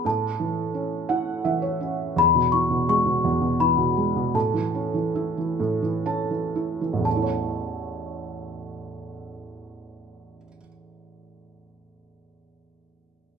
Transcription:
0.05 2.13 A2 medium
0.05 1.79 A5 medium
0.40 1.43 E3 soft
0.74 1.79 C#4 medium
1.09 2.14 E4 soft
1.09 1.43 F#5 medium
1.45 2.14 E3 soft
1.45 1.62 E5 medium
1.62 2.12 C#5 medium
1.81 2.15 C#4 soft
2.16 3.23 E2 medium
2.16 2.54 B5 medium
2.35 2.69 B2 soft
2.52 3.59 E3 soft
2.52 2.88 C#6 medium
2.70 3.04 B2 soft
2.88 3.95 G#3 soft
2.88 3.63 C#6 medium
3.06 3.39 B2 soft
3.24 4.31 E2 medium
3.41 3.76 B2 soft
3.60 4.33 E3 soft
3.60 4.37 B5 medium
3.77 4.14 B2 soft
3.97 4.34 G#3 soft
4.16 4.34 B2 soft
4.34 5.58 A2 medium
4.34 6.50 A5 medium
4.54 4.93 E3 soft
4.75 6.04 C#4 soft
4.94 5.36 E3 soft
5.15 6.54 E4 soft
5.37 5.81 E3 soft
5.60 7.02 A2 medium
5.82 6.29 E3 soft
6.06 7.03 C#4 soft
6.06 7.03 A5 medium
6.30 6.80 E3 soft
6.56 7.05 E4 soft
6.81 7.06 E3 soft
6.93 10.37 A1 soft
6.98 10.43 E2 soft
7.04 10.48 A3 soft
7.04 10.50 A5 medium
7.10 10.54 C#4 soft
7.16 10.60 E4 soft
7.22 10.67 C#5 soft

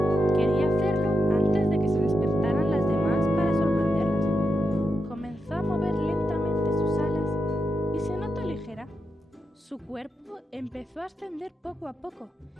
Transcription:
0.00 4.96 G#1 soft
0.00 1.64 D#3 soft
0.00 4.96 G#3 soft
0.00 3.02 F#4 soft
0.00 0.18 C#5 soft
0.17 1.69 C5 soft
1.99 4.96 E3 soft
1.99 4.96 C#5 soft
3.02 5.00 E4 soft
5.47 8.53 G#1 soft
5.47 8.52 D#3 soft
5.47 8.53 G#3 soft
5.47 8.54 G#4 soft
5.47 8.53 B4 soft

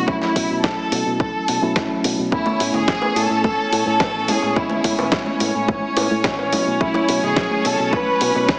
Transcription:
0.07 0.19 B1 loud
0.07 1.59 F#3 medium
0.07 1.59 A3 medium
0.07 1.60 C#4 medium
0.07 0.21 E4 medium
0.07 1.60 E4 loud
0.07 kick loud
0.22 0.61 E4 medium
0.22 snare soft
0.36 0.47 B2 loud
0.36 kick medium
0.36 open hi-hat medium
0.50 0.61 B2 medium
0.63 0.75 B1 medium
0.63 1.16 A4 medium
0.63 kick loud
0.63 snare loud
0.92 1.03 B2 medium
0.92 open hi-hat loud
1.06 1.21 B2 medium
1.20 1.31 B1 medium
1.20 2.00 A4 medium
1.20 kick loud
1.48 1.59 B2 medium
1.48 open hi-hat medium
1.62 1.73 B2 medium
1.62 1.73 F#3 medium
1.62 1.73 A3 medium
1.62 1.73 C#4 medium
1.62 1.73 E4 medium
1.76 1.87 B1 medium
1.76 2.29 A3 medium
1.76 kick loud
1.76 snare loud
2.04 2.15 B2 medium
2.04 open hi-hat loud
2.19 2.29 B2 medium
2.31 2.43 A1 loud
2.31 4.25 A3 medium
2.31 4.25 B3 medium
2.31 8.58 C#4 medium
2.31 4.25 C#4 medium
2.31 2.71 E4 medium
2.31 4.26 E4 medium
2.31 8.58 C#5 medium
2.31 kick loud
2.46 high bongo medium
2.46 high conga medium
2.46 low conga medium
2.60 2.71 A2 medium
2.60 open hi-hat medium
2.74 2.85 A2 medium
2.74 3.14 G#4 loud
2.74 low conga loud
2.88 2.99 A1 medium
2.88 kick loud
2.88 snare loud
3.02 high bongo medium
3.02 high conga medium
3.16 3.27 A2 medium
3.16 3.85 A4 loud
3.16 open hi-hat loud
3.30 3.46 A2 medium
3.44 3.55 A1 medium
3.44 kick loud
3.44 high bongo medium
3.44 high conga medium
3.72 3.83 A2 medium
3.72 open hi-hat loud
3.86 3.97 A2 medium
3.86 4.26 A4 loud
3.86 high conga medium
4.00 4.30 A1 medium
4.00 kick loud
4.00 snare loud
4.00 high bongo medium
4.28 4.39 A2 medium
4.28 4.53 G#3 medium
4.28 4.53 B3 medium
4.28 4.53 C#4 medium
4.28 4.53 E4 medium
4.28 4.57 G#4 medium
4.28 open hi-hat loud
4.28 high conga medium
4.42 4.53 A2 medium
4.42 high bongo medium
4.56 4.67 A1 loud
4.56 6.49 G#3 medium
4.56 6.49 B3 medium
4.56 6.50 C#4 medium
4.56 5.41 E4 medium
4.56 6.50 E4 loud
4.56 kick loud
4.69 high conga loud
4.69 low conga medium
4.84 4.95 A2 medium
4.84 kick medium
4.84 open hi-hat loud
4.99 5.09 A2 medium
4.99 high bongo medium
4.99 low conga medium
5.12 5.23 A1 medium
5.12 kick loud
5.12 snare loud
5.26 high conga medium
5.40 5.51 A2 medium
5.40 open hi-hat loud
5.40 high bongo soft
5.55 5.70 A2 medium
5.68 5.79 A1 medium
5.68 kick loud
5.68 high conga loud
5.97 6.08 A2 medium
5.97 open hi-hat loud
5.97 high bongo medium
6.11 6.22 A2 medium
6.11 high conga medium
6.24 6.54 A1 medium
6.24 kick loud
6.24 snare loud
6.39 high bongo soft
6.52 6.64 B2 medium
6.52 6.77 F#3 medium
6.52 6.77 A3 medium
6.52 6.78 C#4 medium
6.52 6.78 E4 medium
6.52 open hi-hat loud
6.52 high conga medium
6.67 6.77 B2 medium
6.80 6.92 B1 loud
6.80 8.58 F#3 medium
6.80 8.58 A3 medium
6.80 8.58 C#4 medium
6.80 7.20 E4 medium
6.80 8.58 E4 medium
6.80 kick loud
6.94 high bongo medium
6.94 high conga loud
6.94 low conga medium
7.09 7.20 B2 loud
7.09 open hi-hat loud
7.23 7.34 B2 medium
7.23 7.62 G#4 loud
7.23 low conga medium
7.36 7.48 B1 medium
7.36 kick loud
7.36 snare loud
7.36 high bongo soft
7.51 high conga medium
7.65 7.76 B2 medium
7.65 7.93 A4 loud
7.65 open hi-hat loud
7.79 7.94 B2 medium
7.93 8.04 B1 medium
7.93 8.58 B4 loud
7.93 kick loud
7.93 high bongo medium
7.93 high conga medium
8.21 8.32 B2 medium
8.21 open hi-hat loud
8.35 8.46 B2 medium
8.35 high bongo soft
8.35 high conga medium
8.49 8.58 B1 medium
8.49 kick loud
8.49 snare loud

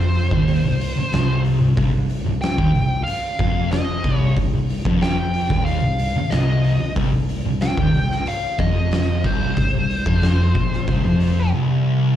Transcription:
0.00 0.27 F1 medium
0.00 0.30 F2 loud
0.00 1.40 C5 medium
0.15 open hi-hat medium
0.31 0.61 D#1 medium
0.31 0.63 D#2 loud
0.31 kick medium
0.48 open hi-hat medium
0.64 0.95 C1 medium
0.64 0.90 C2 medium
0.80 open hi-hat medium
0.97 muted distorted electric guitar stroke medium
0.97 muted picked electric bass stroke soft
1.12 1.58 C1 loud
1.12 1.59 C2 medium
1.12 snare loud
1.12 open hi-hat medium
1.45 open hi-hat medium
1.60 1.76 C1 medium
1.60 1.74 C2 medium
1.76 1.92 C1 loud
1.76 1.91 C2 loud
1.76 kick loud
1.76 open hi-hat medium
1.92 2.23 C1 medium
1.92 2.19 C2 medium
2.10 open hi-hat medium
2.25 2.56 C1 medium
2.25 2.51 C2 medium
2.41 3.03 G5 loud
2.41 snare loud
2.41 open hi-hat medium
2.57 2.73 D#1 medium
2.57 2.73 D#2 loud
2.57 kick loud
2.74 3.05 C1 medium
2.74 3.00 C2 medium
2.74 open hi-hat medium
3.04 3.66 F5 medium
3.04 open hi-hat medium
3.39 4.00 F1 medium
3.39 4.03 F2 medium
3.39 kick loud
3.39 open hi-hat medium
3.71 4.18 D#5 medium
3.71 snare loud
3.71 open hi-hat medium
4.04 4.34 C1 medium
4.04 4.36 C2 loud
4.04 kick loud
4.04 open hi-hat medium
4.18 4.32 C#5 medium
4.37 4.52 C1 medium
4.37 4.53 C2 medium
4.37 kick medium
4.37 open hi-hat medium
4.54 4.84 C1 medium
4.54 4.79 C2 medium
4.69 open hi-hat medium
4.85 5.46 F1 medium
4.85 5.50 F2 loud
4.85 kick loud
5.01 5.65 G5 loud
5.01 snare loud
5.01 open hi-hat medium
5.34 open hi-hat medium
5.50 5.80 D#1 medium
5.50 5.82 D#2 medium
5.50 kick loud
5.50 snare soft
5.65 6.33 F5 loud
5.65 open hi-hat medium
5.82 6.14 C1 medium
5.82 6.09 C2 medium
5.98 open hi-hat medium
6.15 muted picked electric bass stroke soft
6.15 muted distorted electric guitar stroke medium
6.30 6.77 C1 medium
6.30 6.78 C2 loud
6.30 6.92 D#5 medium
6.30 snare loud
6.30 open hi-hat medium
6.64 open hi-hat medium
6.79 6.95 C1 medium
6.79 6.95 C2 medium
6.96 7.11 C1 medium
6.96 7.12 C2 loud
6.96 kick loud
6.96 open hi-hat medium
7.12 7.43 C1 medium
7.12 7.39 C2 medium
7.29 open hi-hat medium
7.45 7.76 C1 medium
7.45 7.71 C2 medium
7.61 8.29 G5 loud
7.61 snare loud
7.61 open hi-hat medium
7.77 7.93 D#1 medium
7.77 7.93 D#2 loud
7.77 kick loud
7.94 8.25 C1 medium
7.94 8.20 C2 medium
7.94 open hi-hat medium
8.11 snare soft
8.26 8.58 F5 loud
8.26 open hi-hat medium
8.59 9.21 F1 medium
8.59 9.23 F2 loud
8.59 9.27 D#5 loud
8.59 kick loud
8.59 open hi-hat medium
8.91 snare loud
8.91 open hi-hat medium
9.24 9.55 C1 medium
9.24 9.56 C2 loud
9.24 11.50 C5 medium
9.24 kick loud
9.24 open hi-hat medium
9.57 9.73 C1 medium
9.57 9.73 C2 medium
9.57 kick loud
9.57 open hi-hat medium
9.74 10.04 C1 medium
9.74 10.00 C2 medium
9.90 open hi-hat medium
10.06 10.52 F1 medium
10.06 10.55 F2 loud
10.06 kick loud
10.22 snare loud
10.22 open hi-hat medium
10.55 10.85 A#1 medium
10.55 10.87 A#2 loud
10.55 kick medium
10.55 open hi-hat soft
10.73 snare soft
10.87 11.03 C1 medium
10.87 11.04 C2 loud
10.87 kick loud
10.87 open hi-hat medium
11.05 11.50 F1 medium
11.05 11.53 F2 loud
11.20 open hi-hat medium
11.53 12.16 C2 loud

